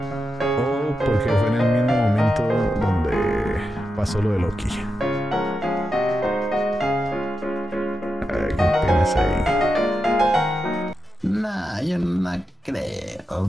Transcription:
grand piano
Already playing: C#5
0.11 C#3
0.40 C#3 G#4 C#5
0.71 C#3
1.00 C#3 G#4 C5
1.28 D3 A#4 D5
1.59 D3 C5 D#5
1.88 D3 D5 F5
2.18 D#3 A#4 D#5
2.50 D#3 G#4 C5
2.81 D#3 F#4 A#4
3.12 G#2 F4 G#4
3.45 G#2
3.77 G#2
4.08 G#2
4.39 G#2
4.70 G#2
5.01 C#3 F4 C#5
5.31 F3 G#3 C#4 A#4 F#5
5.62 F3 G#3 C#4 G#4 F5
5.92 C3 F#4 D#5
6.22 G#3 D#4 F#4 C5
6.52 G#3 F#4 D#5
6.81 C#3 G#4 F5
7.12 G#3 C#4 F4
7.42 G#3 C#4 F4
7.72 G#3 C#4 F4
8.02 G#3 C#4 F4
8.30 G#3 C#4 F4
8.59 D#3 F#4 D#5
8.74 A#4 F#5
8.88 F#3 C#4 D#4 C5 G#5
9.17 F#3 C#4 D#4 A#4 F#5
9.46 D3 G#4 F5
9.61 F#4 D#5
9.75 G#3 A#3 F4 D5
10.04 G#3 A#3 F4 G#4 F5
10.19 C5 G#5
10.34 D#3 A#4 F#5
10.64 F#3 A#3 D#4

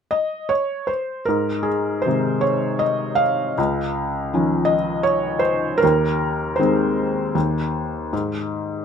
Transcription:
felt piano
0.11 D#5
0.49 C#5
0.87 C5
1.25 G#2 A#4
1.63 G#4
2.02 C5
2.06 C3 D#3 G#3
2.41 C#5
2.79 D#5
3.15 F5
3.58 C#2
4.33 D#3 F3 C#4
4.65 D#5
5.03 C#5
5.39 C5
5.78 A#4
5.83 D#2
6.56 D#3 G#3 C5
6.60 C4
7.35 D#2
8.13 G#2

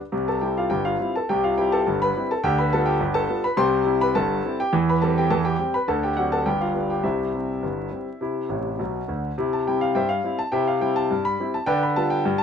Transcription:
grand piano
0.12 C2 C3
0.28 A4 A5
0.41 G3 C4 E4 G4 G5
0.58 F4 F5
0.70 G1 G2 G4 G5
0.85 F4 F5
1.00 G3 C4 E4
1.16 A4 A5
1.29 C2 C3 G4 G5
1.44 F4 F5
1.58 G3 C4 E4 G4 G5
1.72 A4 A5
1.87 G1 G2
2.02 B4 B5
2.16 G3 C4 E4
2.31 A4 A5
2.44 D2 D3 G4 G5
2.58 B4 B5
2.73 G3 B3 F4 A4 A5
2.86 G4 G5
3.00 G1 G2
3.14 A4 A5
3.29 G3 B3 F4
3.44 B4 B5
3.57 C2 C3 C5 G5 C6
3.85 G3 C4 E4
4.01 B4 B5
4.15 G1 G2 A4 A5
4.44 G3 C4 E4
4.60 G4 G5
4.73 E2 E3
4.89 B4 B5
5.02 G3 C4 G4 A4 A5
5.18 G4 G5
5.30 E2 E3 A4 A5
5.45 G4 G5
5.59 G3 C4 G4
5.74 B4 B5
5.88 D2 D3 A4 A5
6.03 G4 G5
6.17 F#3 C4 D4 F#4 F#5
6.32 A4 A5
6.46 G1 G2 G4 G5
6.61 F4 F5
6.75 G3 B3 D4
6.90 G4 G5
7.03 C2 C3 E4 C5 E5
7.34 G3 C4
7.63 G1 G2
7.91 G3 C4
8.21 C3 E4
8.49 A1 A2
8.79 B1 B2
9.08 D2 D3
9.38 C3 E4
9.53 A5
9.67 G3 C4 E4 G5
9.81 F5
9.95 G2 C5 E5 G5
10.09 F5
10.24 G3 C4 E4
10.39 A5
10.52 C3 E4 C5 E5 G5
10.68 F5
10.81 G3 C4 E4 G5
10.96 A5
11.11 G2
11.25 B5
11.40 G3 C4 E4
11.54 A5
11.66 D3 B4 D5 G5
11.83 B5
11.96 G3 B3 F4 A5
12.10 G5
12.25 G2
12.38 A5

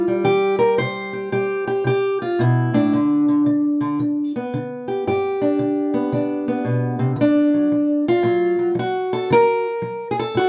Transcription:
steel-string acoustic guitar
Already playing: G2 F4
0.08 G3
0.24 E3 G4
0.59 A#4
0.78 C3 C5
1.13 G4
1.32 G3 G4
1.67 G4
1.84 C3 G4
2.22 F4
2.39 B2 E4
2.74 A2 D4
2.93 G2 D3
3.28 D3
3.46 D3
3.81 D3
3.99 D3
4.36 B3
4.54 D3
4.88 G4
5.07 G2 G4
5.41 D4
5.59 D3
5.94 B3
6.12 D3 D4
6.48 B3
6.65 B2
6.99 C3
7.16 D3
7.21 D4
7.54 F#3
7.72 F#3
8.08 F4
8.23 A2 F#3
8.59 F#3
8.75 F#3
8.79 F#4
9.13 A4
9.30 D3 A#4
9.82 F#3
10.11 G#4
10.19 A4
10.35 A2 F#4

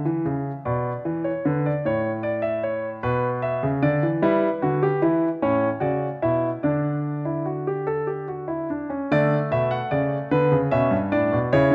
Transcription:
grand piano
Already playing: E5
0.05 E3
0.25 C#3
0.65 B2 D5
1.05 E3
1.24 C#5
1.45 D3 B4
1.66 D5
1.85 A2 C#5
2.23 D5
2.42 E5
2.63 C#5
3.03 B2 B4
3.42 E5
3.63 C#3
3.83 D3 D5
4.03 E3
4.22 G3 E4 B4
4.62 D3 F#4
4.83 G4
5.02 E3 E4
5.42 A2 C#4 C#5
5.80 C#3 F#4 D5
6.22 B2 E4 E5
6.63 D3 D4 D5
7.25 E4
7.46 F#4
7.67 G4
7.87 A4
8.07 G4
8.28 F#4
8.48 E4
8.70 D4
8.90 C#4
9.11 D3 A3 D5
9.51 B2 E5
9.71 F#5
9.91 C#3 D5
10.31 D3 B3 B4
10.52 C#3
10.71 B2 C#4 E5
10.91 G2
11.12 A2 D4 D5
11.32 B2
11.53 C#3 E4 C#5
11.71 D3

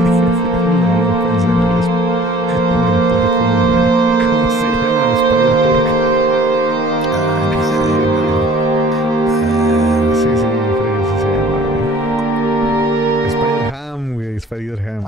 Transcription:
string section
Already playing: F3 A#3 A4 C5
4.21 D#3
5.42 G4
10.32 D3
11.81 A#4

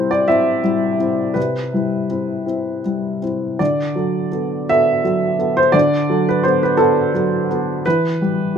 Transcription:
upright piano
Already playing: C3 G3 C4 E4 C5
0.11 D5
0.28 C4 E4 E5
0.63 G3 E4
1.00 C4 E4
1.34 C3 B4
1.73 G3 E4
2.10 C4 E4
2.46 C4 E4
2.85 G3 E4
3.22 C4 E4
3.59 D3 D5
3.95 F#3 A4
4.32 B3 A4
4.69 B3 A4 E5
5.04 F#3 A4
5.39 B3 A4
5.57 C5
5.72 D3 D5
6.09 F#3 A4
6.29 B4
6.43 B3 A4 C5
6.63 B4
6.77 B3 A4
7.13 F#3 A4
7.49 B3 A4
7.86 E3 B4
8.21 G3 G4

